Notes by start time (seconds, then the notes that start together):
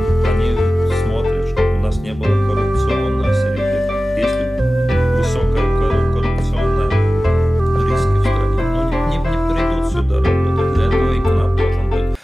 Already playing: F4 G4 A4
0.08 E1
0.24 F4 G4 A4 C5
0.56 F1 F4 G4 A4
0.90 F4 G4 A4 C5
1.24 F4 G4 A4
1.57 F1 F4 G4 A4 C5
1.91 D2
2.23 G1 C4 G4 C5 D5
2.57 C4 G4 D5
2.74 C2
2.89 C4 G4 C5 D5
3.23 G1 C4 G4 C5 D5
3.56 C4 G4 C5 D5
3.89 C4 G4 D5
4.22 C4 G4 C5 D5
4.58 B1 C5
4.89 E1 D4 E4 G4 B4
4.93 B4
5.23 D4 E4 B4
5.27 A4
5.41 E1
5.57 D4 E4 G4 B4
5.90 E1 D4 E4 B4
6.23 D4 E4 G4 B4
6.56 D4 E4 B4
6.60 G4
6.90 G1 D4 E4 G4 A4 B4
7.24 E1 D4 E4 G4 C5
7.60 G4
7.90 D4 E4 C5
8.08 G1
8.24 D4 E4 G4 C5
8.58 E1 D4 E4 C5
8.92 D4 E4 G4 C5
9.24 D4 E4 C5
9.57 D4 E4 G4 C5
9.91 C2 F4
10.09 G4
10.24 F1 C4 F4 G4 A4
10.57 C4 F4 A4
10.75 E1
10.91 C4 F4 G4 A4
11.24 F1 C4 F4 A4
11.58 C4 F4 G4 A4
11.91 C4 F4 A4